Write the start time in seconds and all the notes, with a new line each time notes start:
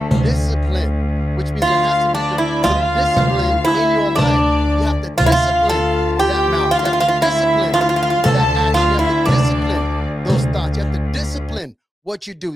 Already playing: D2 A4
0.11 D2, riq, darbuka dum
0.62 riq
1.62 F4 F5, riq, darbuka ka
2.14 D4 D5
2.38 E4
2.64 D2 F4 F5, riq, darbuka tek
3.16 D2, riq, darbuka dum
3.30 G4
3.39 F4
3.50 E4
3.58 F4
3.65 E4 E5, riq, darbuka tek
4.16 D2 D4 D5, riq, darbuka dum
4.69 riq, darbuka ka
5.18 D2 F4 F5, riq, darbuka dum
5.26 E4
5.32 F4 F5
5.69 A4, riq, darbuka ka
6.15 A5
6.19 G4 G5
6.71 F4 F5, riq, darbuka ka
6.79 F4
6.85 F4
6.93 F4
7.00 F4
7.08 F4
7.19 E4 F4, riq
7.25 E4 E5
7.74 F4 F5, riq, darbuka tek
7.81 E4 F4
7.89 F4
7.96 F4
8.03 F4
8.10 F4
8.24 D2 A4 A5, riq, darbuka dum
8.74 F4, riq, darbuka tek
8.78 F5
8.99 E4
9.04 E5
9.26 D2 D4 D5, riq, darbuka dum
9.79 riq
10.29 D2, riq, darbuka dum
10.81 riq, darbuka ka